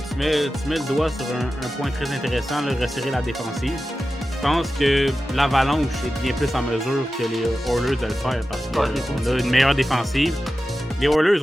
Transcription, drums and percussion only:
0.00 closed hi-hat medium
0.11 kick loud
0.11 closed hi-hat medium
0.22 closed hi-hat medium
0.33 open hi-hat loud
0.44 closed hi-hat medium
0.54 kick loud
0.54 closed hi-hat medium
0.65 closed hi-hat medium
0.76 open hi-hat loud
0.87 closed hi-hat medium
0.97 kick loud
0.97 closed hi-hat medium
1.08 closed hi-hat medium
1.19 open hi-hat loud
1.30 closed hi-hat medium
1.41 kick loud
1.41 closed hi-hat medium
1.51 closed hi-hat medium
1.62 open hi-hat loud
1.73 closed hi-hat medium
1.84 kick loud
1.84 closed hi-hat medium
1.95 closed hi-hat medium
2.05 open hi-hat loud
2.16 closed hi-hat medium
2.27 kick loud
2.27 closed hi-hat medium
2.38 closed hi-hat medium
2.48 open hi-hat loud
2.59 closed hi-hat medium
2.70 kick loud
2.70 closed hi-hat medium
2.81 closed hi-hat medium
2.92 open hi-hat loud
3.02 closed hi-hat medium
3.13 kick loud
3.13 closed hi-hat medium
3.24 closed hi-hat medium
3.35 open hi-hat loud
3.46 closed hi-hat medium
3.56 kick loud
3.56 closed hi-hat medium
3.67 closed hi-hat medium
3.78 open hi-hat loud
3.89 closed hi-hat medium
4.00 kick loud
4.00 closed hi-hat medium
4.11 closed hi-hat medium
4.21 kick loud
4.21 open hi-hat loud
4.32 closed hi-hat medium
4.43 kick loud
4.43 closed hi-hat medium
4.54 closed hi-hat medium
4.64 kick loud
4.64 open hi-hat loud
4.75 closed hi-hat medium
4.86 kick loud
4.86 closed hi-hat medium
4.97 closed hi-hat medium
5.08 kick loud
5.08 open hi-hat loud
5.18 closed hi-hat medium
5.29 kick loud
5.29 closed hi-hat medium
5.40 closed hi-hat medium
5.51 kick loud
5.51 open hi-hat loud
5.62 closed hi-hat medium
5.72 kick loud
5.72 closed hi-hat medium
5.83 kick loud
5.83 closed hi-hat medium
5.94 kick loud
5.94 open hi-hat loud
6.05 kick medium
6.05 closed hi-hat medium
6.16 kick loud
6.16 closed hi-hat medium
6.26 kick medium
6.26 closed hi-hat medium
6.37 kick loud
6.37 open hi-hat loud
6.48 kick medium
6.48 closed hi-hat medium
7.13 snare medium
7.23 snare medium
7.34 snare medium
7.45 kick loud
7.45 closed hi-hat medium
7.45 crash loud
7.56 closed hi-hat medium
7.67 open hi-hat loud
7.77 closed hi-hat medium
7.88 kick loud
7.88 clap loud
7.88 closed hi-hat medium
7.99 closed hi-hat medium
8.10 kick medium
8.10 open hi-hat loud
8.21 closed hi-hat medium
8.31 kick loud
8.31 closed hi-hat medium
8.42 closed hi-hat medium
8.53 open hi-hat loud
8.64 closed hi-hat medium
8.74 kick loud
8.74 clap loud
8.74 closed hi-hat medium
8.85 closed hi-hat medium
8.96 open hi-hat loud
9.07 closed hi-hat medium
9.18 kick loud
9.18 closed hi-hat medium
9.28 closed hi-hat medium
9.39 open hi-hat loud
9.50 closed hi-hat medium
9.61 kick loud
9.61 clap loud
9.61 closed hi-hat medium
9.72 closed hi-hat medium
9.82 open hi-hat loud
9.93 closed hi-hat medium
10.04 kick loud
10.04 closed hi-hat medium
10.15 clap soft
10.15 closed hi-hat medium
10.26 kick medium
10.26 open hi-hat loud
10.36 closed hi-hat medium
10.47 kick loud
10.47 clap loud
10.47 closed hi-hat medium
10.58 closed hi-hat medium
10.69 open hi-hat loud
10.80 closed hi-hat medium
10.90 kick loud
10.90 closed hi-hat medium
11.01 closed hi-hat medium
11.12 open hi-hat loud

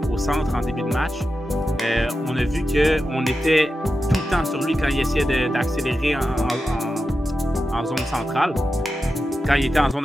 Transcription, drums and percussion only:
0.03 kick loud
0.03 cabasa soft
0.33 cabasa medium
0.49 kick medium
0.49 cabasa soft
0.62 cabasa soft
0.91 kick loud
0.91 cabasa medium
1.09 cabasa soft
1.21 kick loud
1.21 cabasa soft
1.51 cabasa medium
1.68 cabasa soft
1.79 finger snap medium
1.79 cabasa soft
2.10 cabasa medium
2.27 cabasa soft
2.38 kick loud
2.38 cabasa soft
2.55 open hi-hat soft
2.69 cabasa medium
2.85 kick medium
2.85 open hi-hat soft
2.85 cabasa soft
2.98 cabasa soft
3.27 finger snap medium
3.27 kick loud
3.27 cabasa medium
3.43 open hi-hat medium
3.43 cabasa soft
3.57 cabasa soft
3.85 kick loud
3.85 cabasa medium
4.02 open hi-hat soft
4.02 cabasa soft
4.15 finger snap medium
4.15 cabasa soft
4.32 open hi-hat soft
4.45 cabasa medium
4.61 open hi-hat soft
4.61 cabasa soft
4.73 kick loud
4.73 cabasa soft
4.91 open hi-hat soft
5.04 cabasa medium
5.20 kick medium
5.20 open hi-hat soft
5.20 cabasa soft
5.33 cabasa soft
5.62 kick loud
5.62 cabasa medium
5.79 open hi-hat medium
5.79 cabasa soft
5.91 kick medium
5.91 cabasa soft
6.22 cabasa medium
6.38 open hi-hat medium
6.38 cabasa soft
6.50 finger snap medium
6.50 cabasa soft
6.67 open hi-hat soft
6.80 cabasa medium
6.96 open hi-hat soft
6.96 cabasa soft
7.09 kick loud
7.09 cabasa soft
7.26 open hi-hat soft
7.39 cabasa medium
7.55 kick medium
7.55 open hi-hat medium
7.55 cabasa soft
7.69 cabasa soft
7.97 finger snap medium
7.97 kick medium
7.97 cabasa medium
8.14 open hi-hat medium
8.14 cabasa soft
8.28 cabasa soft
8.56 kick loud
8.56 cabasa medium
8.73 open hi-hat medium
8.73 cabasa soft
8.86 finger snap medium
8.86 cabasa soft
9.02 open hi-hat soft
9.16 cabasa medium
9.32 open hi-hat medium
9.32 cabasa soft
9.44 kick loud
9.44 cabasa soft
9.62 open hi-hat soft
9.75 cabasa medium

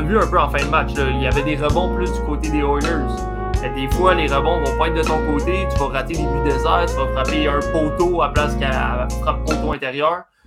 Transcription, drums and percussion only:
0.21 closed hi-hat medium
0.58 cross-stick medium
0.58 closed hi-hat medium
0.95 closed hi-hat soft
1.32 kick medium
1.32 closed hi-hat soft
1.69 kick medium
1.69 closed hi-hat medium
2.06 closed hi-hat soft
2.44 closed hi-hat medium
2.81 cross-stick medium
2.81 closed hi-hat medium
3.17 closed hi-hat soft
3.54 kick medium
3.54 closed hi-hat soft
3.91 kick medium
3.91 closed hi-hat medium
4.28 closed hi-hat soft
4.66 closed hi-hat medium
5.03 cross-stick medium
5.03 closed hi-hat medium
5.39 closed hi-hat soft
5.76 kick medium
5.76 closed hi-hat soft
6.14 closed hi-hat medium
6.50 closed hi-hat soft
6.87 closed hi-hat medium
7.25 cross-stick medium
7.25 closed hi-hat medium
7.61 closed hi-hat soft
8.00 closed hi-hat soft
8.36 kick medium
8.36 closed hi-hat medium
8.72 closed hi-hat soft
9.10 closed hi-hat medium
9.47 cross-stick medium
9.47 closed hi-hat medium

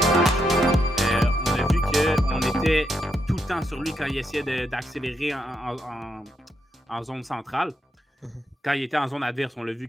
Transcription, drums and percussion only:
0.02 open hi-hat loud
0.15 closed hi-hat soft
0.26 kick loud
0.26 clap loud
0.26 closed hi-hat medium
0.26 high woodblock medium
0.39 closed hi-hat soft
0.50 open hi-hat medium
0.63 closed hi-hat soft
0.63 high conga medium
0.74 kick loud
0.98 open hi-hat loud
1.22 kick loud
1.46 open hi-hat medium
1.70 kick loud
1.94 open hi-hat loud
2.18 kick loud
2.42 open hi-hat medium
2.55 high conga medium
2.66 kick loud
2.90 open hi-hat loud
3.14 kick loud
3.38 kick medium
3.38 open hi-hat medium
3.62 kick loud
3.86 open hi-hat loud
4.10 kick loud
4.34 open hi-hat medium
4.47 high conga medium
4.58 kick loud
4.82 open hi-hat medium
5.06 kick loud
5.30 open hi-hat medium
5.54 kick loud
5.78 open hi-hat loud
6.02 kick loud
6.26 open hi-hat medium
6.39 high conga medium
6.50 kick loud
6.74 open hi-hat loud
6.74 high conga medium
6.98 kick loud
7.22 kick medium
7.22 open hi-hat medium
7.46 kick loud
7.70 open hi-hat medium
7.94 kick loud
8.18 open hi-hat medium
8.31 high conga medium

